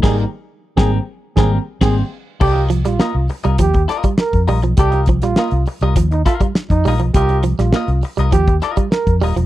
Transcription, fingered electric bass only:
\new Staff \with { instrumentName = "Fingered electric bass" } { \clef bass \time 4/4 \key c \minor \tempo 4 = 101 aes,,8 r8. aes,,8 r8 aes,,8 r16 aes,,8 r8 | c,8. bes,,16 r16 c,16 r16 c,16 ees,8 r8. f,16 bes,,16 b,,16 | c,8. bes,,16 r16 c,16 r16 c,16 ees,8 r8. f,16 bes,,16 b,,16 | c,8. bes,,16 r16 c,16 r16 c,16 ees,8 r8. f,16 ees,,16 e,,16 | }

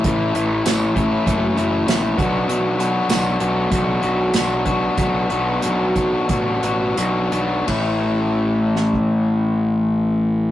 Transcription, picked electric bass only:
\new Staff \with { instrumentName = "Picked electric bass" } { \clef bass \time 4/4 \key a \major \tempo 4 = 94 a,,8 a,,8 a,,4 fis,,8 fis,,8 bes,,8 b,,8 | b,,4 b,,8 b,,8 b,,8 b,,8 b,,4 | b,,8 b,,8 b,,4 a,,8 a,,8 b,,8 b,,8 | a,,1 | }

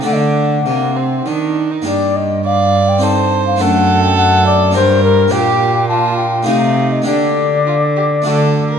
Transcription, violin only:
\new Staff \with { instrumentName = "Violin" } { \time 3/4 \key g \minor \tempo 4 = 102 d'4 bes8 c'8 d'8. ees'16 | r4 d''4 c''4 | a'2 bes'4 | g'4 f'4 ees'4 |
d'4 f'8 g'8 a'8. bes'16 | }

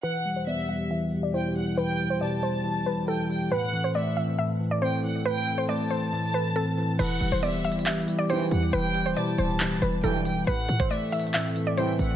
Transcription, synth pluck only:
\new Staff \with { instrumentName = "Synth pluck" } { \time 4/4 \key e \minor \tempo 4 = 138 b'8. c''16 d''8 e''8 e''8. d''16 c''8 r8 | b'8. c''16 d''8 c''4 b'8 a'4 | b'8. c''16 d''8 e''8 e''8. d''16 c''8 r8 | b'8. c''16 d''8 c''4 b'8 a'4 |
b'8. c''16 d''8 e''8 e''8. d''16 c''8 r8 | b'8. c''16 d''8 c''4 b'8 a'4 | b'8. c''16 d''8 e''8 e''8. d''16 c''8 r8 | }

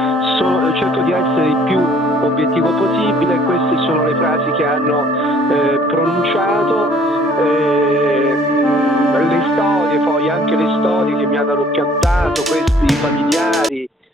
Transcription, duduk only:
\new Staff \with { instrumentName = "Duduk" } { \time 4/4 \key a \minor \tempo 4 = 140 c'2~ c'8 c'4. | d'4. r8 e'4 d'4 | c'4 r2. | d'4. r8 f'4 f'4 |
e'4 d'4. r4. | c'2 d'4. r8 | a2. r4 | r8 f'8 e'4 d'4 e'4 | }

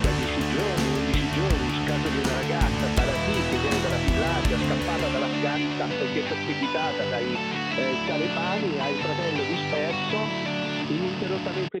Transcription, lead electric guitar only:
\new Staff \with { instrumentName = "Lead electric guitar" } { \time 4/4 \key d \lydian \tempo 4 = 164 r1 | r1 | <e' e''>4. <fis' fis''>4 <e' e''>4 <e' e''>8 | <d' d''>8 <c' c''>8 <b b'>8 <c' c''>8 <c' c''>8 <d' d''>4 r8 |
\key g \lydian <b b'>4 <g' g''>4 <b' b''>2 | <a' a''>8 <fis' fis''>8 <e' e''>4 <d' d''>4. r8 | <b' b''>8 <a' a''>4 <g' g''>8 <g' g''>4 <fis' fis''>8 <e' e''>8~ | <e' e''>8 <d' d''>4 r2 r8 | }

